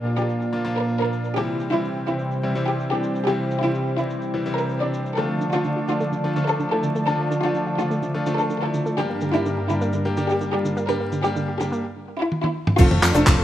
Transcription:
Already playing: analog synth pad A#2 A#3 F4 D5 F5, grand piano F3 A#3 D4 F4
0.17 grand piano F3 A#3 D4 F4, violin section G4, cabasa
0.29 cabasa
0.42 cabasa
0.53 grand piano F3 A#3 D4 F4
0.65 grand piano F3 A#3 D4 F4, cabasa
0.77 violin section A#4, cabasa
0.89 cabasa
1.00 grand piano F3 A#3 D4 F4, violin section A#4
1.13 cabasa
1.24 cabasa
1.36 analog synth pad C3 G3 E4 C5 G5, grand piano E3 G3 C4 E4, violin section G4, cabasa
1.60 cabasa
1.72 grand piano E3 G3 C4 E4, violin section E4, cabasa
1.85 cabasa
2.08 grand piano E3 G3 C4 E4, violin section E4, cabasa
2.19 cabasa
2.31 cabasa
2.43 grand piano E3 G3 C4 E4
2.55 grand piano E3 G3 C4 E4, cabasa
2.67 violin section G4, cabasa
2.80 cabasa
2.91 grand piano E3 G3 C4 D4, violin section G4
3.03 cabasa
3.15 cabasa
3.27 grand piano E3 G3 C4 E4, violin section G4, cabasa
3.51 cabasa
3.62 grand piano E3 G3 C4 E4, violin section E4, cabasa
3.75 cabasa
3.98 grand piano E3 G3 C4 E4, violin section E4, cabasa
4.10 cabasa
4.22 cabasa
4.34 grand piano E3 G3 C4 E4
4.46 grand piano E3 G3 C4 E4, cabasa
4.58 violin section A#4, cabasa
4.69 cabasa
4.81 grand piano E3 G3 C4 D4, violin section D5
4.94 cabasa
5.06 cabasa
5.16 analog synth pad D3 F3 A3 D5 A5, synth arpeggio sound D3, grand piano F3 A3 D4 F4, violin section A4, cabasa
5.29 synth arpeggio sound A3
5.41 synth arpeggio sound D3, cabasa
5.52 grand piano F3 A3 D4 F4, synth arpeggio sound D4, violin section F4, cabasa
5.64 synth arpeggio sound D3, cabasa
5.76 synth arpeggio sound F4
5.88 synth arpeggio sound D3, grand piano F3 A3 D4 F4, violin section F4, cabasa
6.00 synth arpeggio sound A3, cabasa
6.12 synth arpeggio sound D3, cabasa
6.24 grand piano F3 A3 D4 F4, synth arpeggio sound A3
6.36 synth arpeggio sound D3, grand piano F3 A3 D4 F4, cabasa
6.48 synth arpeggio sound D4, violin section A4, cabasa
6.60 synth arpeggio sound D3, cabasa
6.72 grand piano F3 A3 D4 E4, synth arpeggio sound F4, violin section A4
6.83 synth arpeggio sound D3, cabasa
6.95 synth arpeggio sound A3, cabasa
7.07 synth arpeggio sound D3, grand piano F3 A3 D4 F4, violin section A4, cabasa
7.19 synth arpeggio sound A3
7.31 synth arpeggio sound D3, cabasa
7.43 grand piano F3 A3 D4 F4, synth arpeggio sound D4, violin section F4, cabasa
7.55 synth arpeggio sound D3, cabasa
7.67 synth arpeggio sound F4
7.79 synth arpeggio sound D3, grand piano F3 A3 D4 F4, violin section F4, cabasa
7.91 synth arpeggio sound A3, cabasa
8.02 synth arpeggio sound D3, cabasa
8.14 grand piano F3 A3 D4 F4, synth arpeggio sound A3
8.26 synth arpeggio sound D3, grand piano F3 A3 D4 F4, cabasa
8.38 synth arpeggio sound D4, violin section A4, cabasa
8.50 synth arpeggio sound D3, cabasa
8.62 grand piano F3 A3 D4 E4, synth arpeggio sound F4, violin section A4
8.74 synth arpeggio sound D3, cabasa
8.86 synth arpeggio sound A3, cabasa
8.98 analog synth pad G2 G3 D4 A#4, synth arpeggio sound D3, grand piano G3 A#3 D4 G4, violin section G4, cabasa
9.10 synth arpeggio sound A#3
9.21 synth arpeggio sound D3, cabasa
9.33 grand piano G3 A#3 D4 G4, synth arpeggio sound D4, violin section E4, cabasa
9.46 synth arpeggio sound D3, cabasa
9.58 synth arpeggio sound G4
9.69 synth arpeggio sound D3, grand piano G3 A#3 D4 G4, violin section E4, cabasa
9.81 synth arpeggio sound A#3, cabasa
9.93 synth arpeggio sound D3, cabasa
10.05 grand piano G3 A#3 D4 G4, synth arpeggio sound A#3
10.17 synth arpeggio sound D3, grand piano G3 A#3 D4 G4, cabasa
10.29 synth arpeggio sound D4, violin section G4, cabasa
10.41 synth arpeggio sound D3, cabasa
10.53 grand piano G3 A#3 D4 F4, synth arpeggio sound G4, violin section G4
10.65 synth arpeggio sound D3, cabasa
10.77 synth arpeggio sound A#3, cabasa
10.88 synth arpeggio sound D3, grand piano G3 A#3 D4 G4, violin section A#4, cabasa
11.01 synth arpeggio sound A#3
11.12 synth arpeggio sound D3, cabasa
11.24 grand piano G3 A#3 D4 G4, synth arpeggio sound D4, violin section G4, cabasa
11.36 synth arpeggio sound D3, cabasa
11.48 synth arpeggio sound G4
11.60 synth arpeggio sound D3, grand piano G3 A#3 D4 G4, violin section G4, cabasa
11.72 synth arpeggio sound A#3, cabasa
12.19 violin section E4
12.32 high tom
12.43 violin section E4, high tom
12.67 mid tom
12.78 analog synth bass F1, synth arpeggio sound F3, grand piano A3 C4 F4 A4, violin section F4, analog synth pad F4 A4 C5 A5, kick, closed hi-hat, crash, cabasa
12.91 analog synth bass F1, synth arpeggio sound C4, high tom
13.03 analog synth bass F2, synth arpeggio sound F3, clap, open hi-hat, cabasa
13.14 analog synth bass F1, grand piano A3 C4 F4 A4, violin section D4, synth arpeggio sound F4, closed hi-hat, cabasa
13.27 analog synth bass F1, synth arpeggio sound F3, kick, clap, closed hi-hat, cabasa
13.38 analog synth bass F1, synth arpeggio sound A4

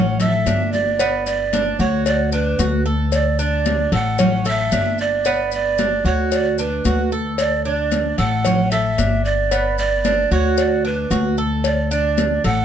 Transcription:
Already playing: upright bass A1, cuban tres C#4, pan flute F#5
0.20 cuban tres A4, pan flute E5, cowbell, high conga, low conga, maracas
0.46 upright bass G1, cuban tres D4, cowbell, high conga, maracas
0.73 pan flute D5, high conga, maracas
0.99 cuban tres B3, cowbell, high conga, maracas
1.26 pan flute D5, high conga, maracas
1.53 cuban tres D4, cowbell, high conga, maracas
1.79 upright bass D2, cuban tres F#4, pan flute C#5, high conga, maracas
2.06 pan flute D5, cowbell, high conga, maracas
2.32 cuban tres D4, pan flute B4, high conga, maracas
2.59 upright bass D2, cuban tres F#4, cowbell, high conga, maracas
2.86 cuban tres A4, maracas
3.12 pan flute D5, cowbell, high conga, maracas
3.39 cuban tres D4, pan flute D5, high conga, maracas
3.66 cowbell, high conga, maracas
3.92 upright bass A1, cuban tres A4, pan flute F#5, cowbell, maracas
4.18 cuban tres C#4, cowbell, high conga, low conga, maracas
4.45 cuban tres A4, pan flute E5, cowbell, high conga, maracas
4.72 upright bass G1, cuban tres D4, cowbell, high conga, maracas
4.98 pan flute D5, maracas
5.25 cuban tres B3, cowbell, high conga, maracas
5.52 pan flute D5, high conga, maracas
5.78 cuban tres D4, cowbell, high conga, maracas
6.05 upright bass D2, cuban tres F#4, pan flute C#5, high conga, maracas
6.31 pan flute D5, cowbell, high conga, maracas
6.58 cuban tres D4, pan flute B4, high conga, maracas
6.85 upright bass D2, cuban tres F#4, cowbell, high conga, maracas
7.12 cuban tres A4, maracas
7.38 pan flute D5, cowbell, high conga, maracas
7.65 cuban tres D4, pan flute D5, high conga
7.92 cowbell, high conga, maracas
8.18 upright bass A1, cuban tres A4, pan flute F#5, cowbell, maracas
8.45 cuban tres C#4, cowbell, high conga, low conga, maracas
8.71 cuban tres A4, pan flute E5, cowbell, high conga, maracas
8.98 upright bass G1, cuban tres D4, cowbell, high conga, maracas
9.25 pan flute D5, maracas
9.51 cuban tres B3, cowbell, high conga, maracas
9.78 pan flute D5, high conga, maracas
10.04 cuban tres D4, cowbell, high conga, maracas
10.31 upright bass D2, cuban tres F#4, pan flute C#5, high conga, maracas
10.57 pan flute D5, cowbell, high conga, maracas
10.85 cuban tres D4, pan flute B4, high conga
11.11 upright bass D2, cuban tres F#4, cowbell, high conga, maracas
11.38 cuban tres A4, maracas
11.64 pan flute D5, cowbell, high conga, maracas
11.91 cuban tres D4, pan flute D5, high conga, maracas
12.18 cowbell, high conga, maracas
12.44 upright bass A1, cuban tres A4, pan flute F#5, cowbell, maracas

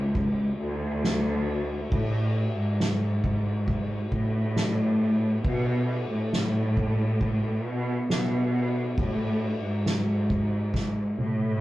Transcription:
Already playing: cello section C#2
0.15 kick, ride
0.59 cello section D2, ride
0.81 ride
1.03 snare, ride
1.47 ride
1.70 ride
1.92 cello section A2, kick, ride
2.35 ride
2.57 cello section G#2
2.79 snare, ride
3.24 kick, ride
3.67 kick, ride
4.12 cello section A2, kick, ride
4.34 ride
4.56 snare, ride
5.00 ride
5.44 cello section B2, kick, ride
5.88 ride
6.11 cello section A2
6.32 snare, ride
6.77 kick, ride
7.20 kick, ride
7.65 cello section B2, ride
8.09 cello section B2, snare, ride
8.53 ride
8.76 ride
8.97 cello section A2, kick, ride
9.41 ride
9.64 cello section G#2
9.85 snare, ride
10.30 kick, ride
10.74 kick, snare
11.18 cello section A2, high tom

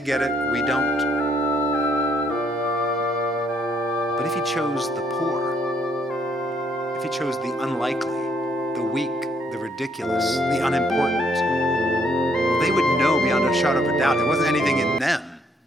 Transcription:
0.10 bassoon D2, french horn D4, clarinet F5, oboe F5, flute F6
0.65 clarinet G5
1.19 oboe E5, clarinet A5, flute E6
1.74 clarinet G5
2.30 bassoon A#2, french horn F4, oboe D5, clarinet F5, flute D6
3.48 oboe D5, clarinet G5, flute D6
4.75 bassoon C3, oboe D5, clarinet A5, flute D6
6.09 oboe C5, clarinet F5, flute C6
7.42 french horn E4, clarinet G5
8.08 clarinet A5
9.40 clarinet A#5
10.02 bassoon F2, french horn A2, oboe F5, flute F5
10.32 french horn C3
10.62 french horn F3
10.90 french horn A3, oboe G5, flute G5
11.19 french horn F3, oboe A5, flute A5
11.49 french horn C3
11.77 french horn A2
12.04 french horn C3, oboe A#5, flute A#5
12.34 french horn A#2, clarinet C5, flute C6, oboe C6
12.62 french horn D3
12.91 french horn F3, clarinet D5
13.19 french horn G3
13.47 french horn F3, oboe A#5, flute A#5
13.75 french horn D3
14.03 french horn A#2, flute D6, oboe D6
14.32 french horn D3
14.60 bassoon E2, french horn G2, clarinet E5, flute C6, oboe C6
14.88 french horn C3

